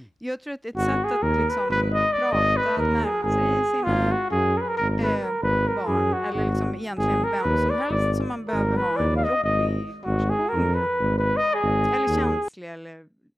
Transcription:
0.75 1.01 G#1 medium
0.75 1.06 F#4 medium
1.04 1.24 G#4 medium
1.22 1.47 D#2 medium
1.22 1.51 A#4 medium
1.50 1.69 B4 medium
1.69 2.03 G#1 medium
1.69 1.81 B4 medium
1.93 2.14 D#5 medium
2.12 2.33 D5 medium
2.32 2.57 G#1 medium
2.32 2.58 D#5 loud
2.57 2.77 B4 medium
2.77 3.03 D#2 medium
2.77 3.05 A#4 medium
3.04 3.23 G#4 medium
3.23 3.58 G#1 medium
3.23 3.85 G#4 medium
3.84 4.12 G#1 loud
3.84 4.13 F4 medium
4.12 4.31 F#4 medium
4.31 4.58 F#2 loud
4.31 4.59 G#4 medium
4.58 4.63 A#4 medium
4.58 4.70 B4 medium
4.68 4.77 A#4 medium
4.77 5.14 G#1 medium
4.77 4.88 A#4 medium
5.03 5.17 B4 medium
5.17 5.24 B4 medium
5.23 5.42 A#4 medium
5.42 5.67 G#1 medium
5.42 5.69 B4 medium
5.68 5.88 A#4 medium
5.87 6.14 F#2 medium
5.87 6.15 G#4 medium
6.13 6.33 F#4 medium
6.34 6.69 G#1 medium
6.34 6.70 F#4 medium
6.97 7.23 G#1 medium
6.97 7.25 G#4 medium
7.24 7.44 A#4 medium
7.43 7.70 D#2 medium
7.43 7.71 B4 medium
7.70 7.90 D5 medium
7.90 8.24 G#1 medium
7.90 8.12 D5 medium
8.49 8.78 A#4 medium
8.53 8.78 G#1 medium
8.77 8.98 B4 medium
8.96 9.24 D#2 medium
8.96 9.16 D5 medium
9.16 9.25 F5 medium
9.24 9.44 D#5 medium
9.44 9.78 G#1 medium
9.44 9.66 D#5 medium
10.05 10.32 G#1 loud
10.05 10.31 F#4 medium
10.30 10.50 G#4 medium
10.49 10.76 A#4 medium
10.54 10.79 F2 medium
10.74 11.18 B4 medium
11.00 11.34 G#1 medium
11.18 11.38 B4 medium
11.37 11.56 D#5 loud
11.54 12.48 G#4 medium
11.62 11.87 G#1 medium
12.07 12.32 D#2 medium

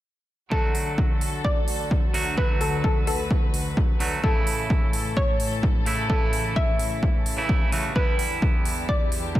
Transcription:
0.50 4.20 D2 medium
0.50 2.11 D3 medium
0.50 4.20 D3 medium
0.50 2.11 F#3 medium
0.50 2.12 A3 medium
0.50 4.20 F#4 medium
0.50 2.12 F#4 medium
0.50 2.36 A4 medium
0.50 1.41 A4 loud
0.50 kick loud
0.75 open hi-hat medium
0.98 kick loud
1.21 open hi-hat medium
1.45 2.40 D5 loud
1.45 kick loud
1.68 open hi-hat medium
1.91 kick loud
2.14 2.34 D3 medium
2.14 2.35 F#3 medium
2.14 2.35 A3 medium
2.14 2.35 F#4 medium
2.14 open hi-hat medium
2.36 3.97 D3 medium
2.36 3.97 F#3 medium
2.36 3.98 A3 medium
2.36 3.98 F#4 medium
2.36 4.22 B4 medium
2.36 2.62 B4 loud
2.36 kick loud
2.61 2.83 A4 medium
2.61 open hi-hat loud
2.84 3.06 A4 medium
2.84 kick loud
3.07 3.96 A4 medium
3.07 open hi-hat medium
3.31 kick loud
3.54 open hi-hat loud
3.77 kick loud
4.00 4.20 D3 medium
4.00 4.21 F#3 medium
4.00 4.21 A3 medium
4.00 4.21 F#4 medium
4.00 open hi-hat loud
4.22 7.92 A2 medium
4.22 5.83 C#3 medium
4.22 5.83 E3 medium
4.22 9.40 E3 medium
4.22 5.84 A3 medium
4.22 7.92 C#4 medium
4.22 5.84 E4 medium
4.22 5.19 A4 medium
4.22 7.92 A4 medium
4.22 kick loud
4.47 open hi-hat loud
4.70 kick loud
4.93 open hi-hat loud
5.17 5.82 C#5 loud
5.17 kick loud
5.40 open hi-hat loud
5.63 kick loud
5.86 6.07 C#3 medium
5.86 6.07 E3 medium
5.86 6.07 A3 medium
5.86 6.07 E4 medium
5.86 open hi-hat loud
6.09 7.35 C#3 medium
6.09 7.35 E3 medium
6.09 7.36 E4 medium
6.09 6.58 A4 loud
6.09 kick loud
6.33 open hi-hat loud
6.56 7.68 E5 loud
6.56 kick loud
6.79 open hi-hat medium
7.03 kick loud
7.26 open hi-hat loud
7.37 7.69 C#3 medium
7.37 7.70 E3 medium
7.37 7.70 A3 medium
7.37 7.70 E4 medium
7.49 kick loud
7.72 7.93 C#3 medium
7.72 7.93 E3 medium
7.72 7.93 A3 medium
7.72 7.93 F#4 medium
7.72 open hi-hat loud
7.94 9.40 E2 medium
7.94 9.40 D3 medium
7.94 9.40 B3 medium
7.94 9.40 D4 medium
7.94 9.40 E4 medium
7.94 9.40 G4 medium
7.94 8.92 B4 medium
7.94 kick loud
8.19 open hi-hat medium
8.42 kick loud
8.65 open hi-hat medium
8.89 9.40 D5 medium
8.89 kick loud
9.12 open hi-hat medium
9.35 kick loud

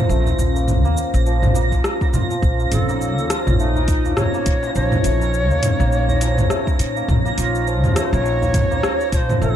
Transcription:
0.00 1.25 F3 medium
0.00 0.16 A#3 loud
0.00 9.56 C#4 medium
0.00 2.38 F4 medium
0.00 2.42 C5 medium
0.00 9.56 A#6 medium
0.09 0.31 A#1 medium
0.09 0.61 A3 medium
0.09 cabasa soft
0.27 darbuka dum medium
0.27 cabasa soft
0.39 0.85 A#1 medium
0.39 darbuka tek soft
0.39 darbuka dum medium
0.39 cabasa medium
0.55 0.84 A#3 medium
0.55 cabasa soft
0.68 mid tom medium
0.68 cabasa soft
0.85 0.93 D#2 loud
0.85 1.55 A#3 loud
0.85 cabasa soft
0.97 cabasa medium
1.14 1.78 A#1 medium
1.14 cabasa soft
1.26 2.29 F3 medium
1.26 cabasa soft
1.43 mid tom medium
1.43 darbuka ka soft
1.43 darbuka dum medium
1.43 cabasa soft
1.54 2.01 A#3 medium
1.54 darbuka ka medium
1.54 darbuka tek medium
1.54 cabasa medium
1.72 kick medium
1.72 darbuka tek medium
1.72 cabasa soft
1.84 cross-stick medium
1.84 cabasa soft
2.01 2.59 A#3 medium
2.01 kick loud
2.01 darbuka tek medium
2.01 cabasa soft
2.13 2.35 A#2 medium
2.13 5.50 F4 loud
2.13 mid tom medium
2.13 cabasa medium
2.30 3.29 F3 medium
2.30 cabasa soft
2.42 2.64 A#1 medium
2.42 9.56 D#4 medium
2.42 9.56 C#5 medium
2.42 kick loud
2.42 cabasa soft
2.60 2.88 A#3 medium
2.60 cabasa soft
2.72 3.18 A#1 medium
2.72 3.26 A4 medium
2.72 closed hi-hat medium
2.72 mid tom medium
2.72 cabasa medium
2.89 3.65 A#3 loud
2.89 cabasa soft
3.01 cabasa soft
3.18 3.26 D#2 loud
3.18 cabasa soft
3.30 4.75 F3 medium
3.30 3.57 F4 loud
3.30 3.34 F#4 medium
3.30 cross-stick medium
3.30 closed hi-hat medium
3.30 cabasa medium
3.47 4.11 A#1 medium
3.47 mid tom medium
3.47 cabasa soft
3.59 3.82 A3 medium
3.59 4.13 D#4 loud
3.59 cabasa soft
3.76 5.11 A#4 medium
3.76 darbuka dum medium
3.76 cabasa soft
3.88 kick loud
3.88 closed hi-hat medium
3.88 darbuka ka medium
3.88 darbuka tek medium
3.88 cabasa medium
4.05 4.34 A#3 medium
4.05 darbuka ka soft
4.05 darbuka dum medium
4.05 cabasa soft
4.17 4.72 C#5 loud
4.17 cross-stick medium
4.17 mid tom medium
4.17 cabasa soft
4.34 5.11 A#3 loud
4.34 cabasa soft
4.46 4.68 A#2 medium
4.46 kick loud
4.46 closed hi-hat medium
4.46 cabasa medium
4.63 darbuka tek medium
4.63 cabasa soft
4.75 4.97 A#1 loud
4.75 6.20 F3 medium
4.75 6.75 C#5 loud
4.75 cabasa soft
4.92 mid tom medium
4.92 darbuka dum medium
4.92 cabasa soft
5.04 5.51 A#1 medium
5.04 5.28 A3 medium
5.04 closed hi-hat medium
5.04 darbuka dum medium
5.04 cabasa medium
5.22 6.56 A#4 medium
5.22 cabasa soft
5.34 cabasa soft
5.51 5.59 D#2 loud
5.51 5.79 A#3 medium
5.51 cabasa soft
5.63 closed hi-hat medium
5.63 mid tom medium
5.63 cabasa medium
5.80 6.44 A#1 medium
5.80 6.56 A#3 loud
5.80 cabasa soft
5.92 cabasa soft
6.08 darbuka ka soft
6.08 darbuka dum medium
6.08 cabasa soft
6.21 7.66 F3 medium
6.21 closed hi-hat medium
6.21 darbuka ka medium
6.21 darbuka tek medium
6.21 cabasa medium
6.37 mid tom medium
6.37 darbuka tek medium
6.37 cabasa soft
6.50 6.73 A3 medium
6.50 cross-stick medium
6.50 cabasa soft
6.67 8.02 A#4 medium
6.67 kick loud
6.67 darbuka tek medium
6.67 cabasa soft
6.79 7.01 A#2 medium
6.79 closed hi-hat medium
6.79 cabasa medium
6.96 7.25 A#3 medium
6.96 cabasa soft
7.08 7.30 A#1 medium
7.08 kick loud
7.08 mid tom medium
7.08 cabasa soft
7.25 8.02 A#3 loud
7.25 cabasa soft
7.38 7.83 A#1 medium
7.38 7.97 F4 medium
7.38 closed hi-hat medium
7.38 cabasa medium
7.55 cabasa soft
7.67 9.11 F3 medium
7.67 cabasa soft
7.83 7.92 D#2 loud
7.83 mid tom medium
7.83 cabasa soft
7.96 8.19 A3 medium
7.96 8.06 C#5 loud
7.96 cross-stick medium
7.96 closed hi-hat medium
7.96 cabasa medium
8.04 8.14 C5 loud
8.12 8.77 A#1 loud
8.12 9.48 A#4 medium
8.12 9.12 C#5 loud
8.12 cabasa soft
8.26 cabasa soft
8.42 8.71 A#3 medium
8.42 darbuka dum medium
8.42 cabasa soft
8.54 kick loud
8.54 closed hi-hat medium
8.54 mid tom medium
8.54 darbuka ka medium
8.54 darbuka tek medium
8.54 cabasa medium
8.71 9.48 A#3 loud
8.71 darbuka ka soft
8.71 darbuka dum medium
8.71 cabasa soft
8.83 cross-stick medium
8.83 cabasa soft
9.01 cabasa soft
9.12 9.34 A#2 medium
9.12 9.56 F3 medium
9.12 9.17 C#5 loud
9.12 kick loud
9.12 closed hi-hat medium
9.12 cabasa medium
9.16 9.40 C5 loud
9.29 mid tom medium
9.29 darbuka tek medium
9.29 cabasa soft
9.42 9.56 A#1 medium
9.42 9.56 A3 medium
9.42 9.51 A#4 loud
9.42 cabasa soft
9.49 9.56 A4 medium

